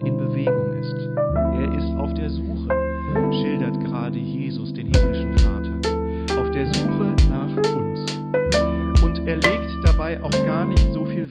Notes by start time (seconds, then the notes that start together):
Already playing: B2 D3 G3 D4 E4 C5
0.47 B4
1.17 D5
1.29 D2 F3
1.36 A3 E5
1.41 C4 E4
2.70 C5
3.08 D3 G3
3.15 B3 A4
3.20 C4 E4
4.88 D2 F3
4.94 A3 B4, kick, closed hi-hat
4.99 C4
5.03 E4
5.37 kick, closed hi-hat
5.83 A4, closed hi-hat
6.28 G4, closed hi-hat
6.66 D3 G3
6.74 B3, closed hi-hat
6.78 D4 D#4
6.88 E4
7.18 kick, closed hi-hat
7.57 G#4
7.64 A4, closed hi-hat
8.08 closed hi-hat
8.34 B4
8.46 D2 F3
8.52 A3 D5, closed hi-hat
8.57 C4 E4
8.95 kick, closed hi-hat
9.42 D5, cross-stick, closed hi-hat
9.85 kick, closed hi-hat
10.25 D3 G3
10.32 A3 C5, closed hi-hat
10.36 C4 D4
10.47 E4
10.76 kick, closed hi-hat